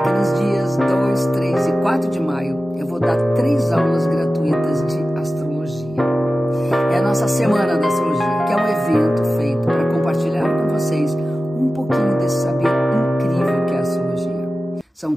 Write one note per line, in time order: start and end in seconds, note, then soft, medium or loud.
0.00 0.23 G5 medium
0.04 0.78 C3 medium
0.04 0.78 C4 medium
0.04 0.79 D#4 medium
0.04 0.79 F4 medium
0.04 0.79 A#4 medium
0.04 0.80 D5 medium
0.79 1.53 C3 medium
0.79 1.52 C4 medium
0.79 1.53 E4 medium
0.79 1.54 A#4 medium
0.79 1.54 D5 medium
1.52 2.97 F3 medium
1.52 2.98 C4 medium
1.52 2.98 G4 medium
1.52 2.99 G#4 medium
1.56 3.00 D#5 medium
3.01 3.75 A#2 medium
3.01 3.75 A#3 medium
3.01 3.76 G#4 medium
3.01 3.76 C5 medium
3.01 3.76 D5 medium
3.75 4.49 E3 medium
3.75 4.49 B3 medium
3.75 4.50 F#4 medium
3.75 3.83 G4 medium
3.75 4.50 C#5 medium
3.84 4.53 G#4 medium
4.48 5.94 D#3 medium
4.48 5.94 C4 medium
4.48 5.95 F4 medium
4.48 5.96 G4 medium
4.53 5.96 D#5 medium
5.98 6.70 C3 medium
5.98 6.70 C4 medium
5.98 6.72 D#4 medium
5.98 6.72 F4 medium
5.98 6.71 A#4 medium
5.98 6.72 D5 medium
6.71 7.45 C3 medium
6.71 7.44 C4 medium
6.71 7.46 E4 medium
6.71 7.46 A#4 medium
6.71 7.46 D5 medium
7.44 8.90 F3 medium
7.44 8.90 C4 medium
7.44 8.91 G4 medium
7.44 8.92 G#4 medium
7.49 7.54 D5 medium
7.55 8.56 D#5 medium
7.83 8.17 C6 medium
8.20 8.38 G#5 medium
8.40 8.56 F5 medium
8.57 8.91 D#5 medium
8.93 9.67 A#2 medium
8.93 9.68 A#3 medium
8.93 9.68 G#4 medium
8.93 9.68 C5 medium
8.93 9.68 D5 medium
9.67 10.41 E3 medium
9.67 10.42 B3 medium
9.67 10.42 F#4 medium
9.67 10.42 G#4 medium
9.67 10.43 C#5 medium
10.40 11.86 D#3 medium
10.40 11.87 C4 medium
10.40 11.87 F4 medium
10.40 11.88 G4 medium
10.45 11.88 D#5 medium
11.89 12.62 C3 medium
11.89 12.62 C4 medium
11.89 11.97 D4 soft
11.89 12.64 F4 medium
11.89 12.64 A#4 medium
11.89 12.64 D5 medium
11.97 12.67 D#4 medium
12.63 13.37 C3 medium
12.63 13.36 C4 medium
12.63 13.38 E4 medium
12.63 13.38 A#4 medium
12.63 13.39 D5 medium
13.36 14.81 F3 medium
13.36 14.81 C4 medium
13.36 14.81 G4 medium
13.36 14.81 G#4 medium
13.41 13.46 D5 medium
13.48 14.81 D#5 medium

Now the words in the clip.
que nos dias 2, 3 e 4 de maio eu vou dar três aulas gratuitas de astrologia. É a nossa Semana da Astrologia, que é um evento feito para compartilhar com vocês um pouquinho desse saber incrível que é a astrologia. São